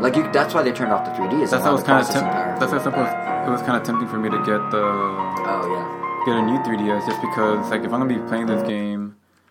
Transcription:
Already playing: C#1 C#2 G#3 C#4 F4 C#5
0.13 D#1 D#2 D#5
0.85 F#5
1.21 F#3 C#4 A#4 A#5
1.91 G#5
2.09 F5
2.20 D1 D2
2.25 F3 D4 A#4 F#5
2.76 D#5
2.93 F5
3.26 D#1 D#2 D#3 C#4 A#4 F#5
3.94 C#6
4.24 C#1
4.30 C#2 D#6
4.83 C6
5.01 C#6
5.19 A#5
5.35 F3 C#4 A#4 C6
5.70 A#5
6.03 C6
6.21 A#5
6.31 C2
6.37 C1 F3 D#4 F4 A5
6.89 A#5
7.07 A5
7.25 C6
7.42 A#0 A#1 A#3 C#4 F4 A#5
8.44 C#1 C#5
8.48 C#2 A#3 C#4 F4

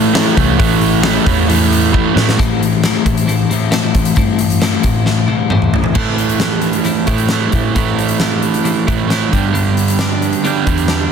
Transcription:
Already playing: A2 E3 A3
0.14 A2 E3 A3, snare, open hi-hat
0.36 C2 A2 E3 A3, kick, open hi-hat
0.58 A1 A2 E3 A3, kick, open hi-hat
0.81 open hi-hat
1.03 A2 E3 A3, snare, open hi-hat
1.25 E2 A2 E3 A3, kick, open hi-hat
1.48 A2 E3 A3, open hi-hat
1.73 open hi-hat
1.93 A2 E3 A3, kick
2.16 A2 E3 A3, snare
2.29 snare
2.37 A2 E3 A3 C4 E4, kick, closed hi-hat
2.61 A2 E3, closed hi-hat
2.82 A2 E3 A3 C4 E4, snare, closed hi-hat
3.04 A2 E3 A3 C4 E4, kick, closed hi-hat
3.17 closed hi-hat
3.26 A2 E3 A3 C4 E4, closed hi-hat
3.31 E3
3.49 A2 E3 A3 C4 E4, closed hi-hat
3.71 A2 E3 A3 C4 E4, snare, closed hi-hat
3.94 A2 E3, kick, closed hi-hat
4.05 closed hi-hat
4.15 G2 A2 E3 A3 C4 E4, kick, closed hi-hat
4.39 A2 E3, closed hi-hat
4.50 closed hi-hat
4.60 A2 E3 A3 C4 E4, snare, closed hi-hat
4.82 A2 A3 C4 E4, kick, closed hi-hat
4.86 E3
5.05 A2 E3 A3 C4 E4, snare
5.27 A2 E3 A3 C4 E4, high tom
5.50 A2 E3 A3 C4 E4, mid tom
5.62 mid tom
5.74 A2 E3, floor tom
5.84 floor tom
5.94 A2 E3 A3 C4 E4, kick, crash
6.18 closed hi-hat
6.29 closed hi-hat
6.39 E3 A3 C4 E4, snare, closed hi-hat
6.62 closed hi-hat
6.73 closed hi-hat
6.84 A2 E3 A3 C4 E4, closed hi-hat
7.07 A2 E3 A3 C4 E4, kick, closed hi-hat
7.18 closed hi-hat
7.29 A2 E3 A3 C4 E4, snare, closed hi-hat
7.33 A3
7.52 A2 A3 C4 E4, kick, closed hi-hat
7.74 A2 E3 A3 C4 E4, kick, closed hi-hat
7.99 closed hi-hat
8.09 closed hi-hat
8.20 E3 A3 C4 E4, snare, closed hi-hat
8.42 closed hi-hat
8.54 closed hi-hat
8.64 A2 E3 A3 C4 E4, closed hi-hat
8.87 A2 E3 A3 C4 E4, kick, closed hi-hat
9.08 A2 E3 A3 C4 E4, snare, closed hi-hat
9.31 G2 D3 G3 B3 D4, kick, closed hi-hat
9.52 G2 D3 G3 B3 D4, closed hi-hat
9.77 closed hi-hat
9.88 closed hi-hat
9.99 D3 G3 B3 D4, snare, closed hi-hat
10.22 closed hi-hat
10.33 closed hi-hat
10.43 G2 D3 G3 B3 D4, closed hi-hat
10.65 E2 D3 G3 B3 D4, kick, closed hi-hat
10.69 G2
10.78 closed hi-hat
10.88 D3 G3 B3 D4, snare, closed hi-hat

